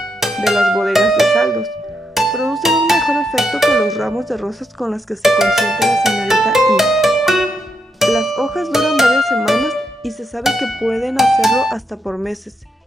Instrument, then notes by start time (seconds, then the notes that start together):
cuban tres
Already playing: F#5
0.22 G5
0.47 F5
0.95 D#5
1.20 D5
2.17 A5
2.65 A#5
2.89 A5
3.38 F#5
3.62 D5
5.25 D5
5.41 F5
5.58 A5
5.82 G5
6.06 F#5
6.30 A4
6.55 C5
6.79 D#5
7.04 D5
7.28 F#4
8.01 D5
8.75 D#5
8.99 F5
9.48 D5
10.46 F#5
11.19 G5
11.44 A5